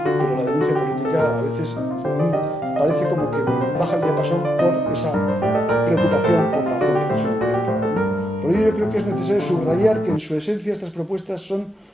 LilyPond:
<<
  \new Staff \with { instrumentName = "Grand piano" } { \time 3/4 \key c \minor \tempo 4 = 106 << { r2. | r8 c''16 d''16 ees''8 f''16 ees''16 d''16 c''8 bes'16 | b'16 c''8 d''16 b'16 c''8 d''16 ees''4 | bes'16 c''16 d''16 ees''16 d''4 c''8 ees''8 |
d''8 c''8 d''8 c''8 bes'4 | r2. | } \\ { fis'16 g'8 a'16 fis'16 g'8 a'16 bes'4 | ees'16 f'16 g'16 aes'16 g'4 f'8 aes'8 | g'8 f'8 g'8 f'8 ees'4 | d'8 g'16 a'16 bes'8 c''16 bes'16 a'16 g'8 f'16 |
fis'16 g'8 a'16 fis'16 g'8 a'16 r4 | a'4 g'8 f'8 g'8 a'8 | } >> }
  \new Staff \with { instrumentName = "Grand piano" } { \clef bass \time 3/4 \key c \minor d8 c8 d8 c8 bes,4 | c8 d8 ees8 c8 d8 bes,8 | b,8 ees8 d4 c8 bes,8 | g,8 a,8 bes,8 g,8 a,8 c8 |
d8 a,8 bes,8 a,8 g,4 | f,8 a,16 bes,16 c8 d16 c16 bes,16 a,8 g,16 | }
>>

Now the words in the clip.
pero la denuncia política a veces mmm, parece como que baja el diapasón por esa preocupación por la comprensión intelectual. Por ello yo creo que es necesario subrayar que en su esencia estas propuestas son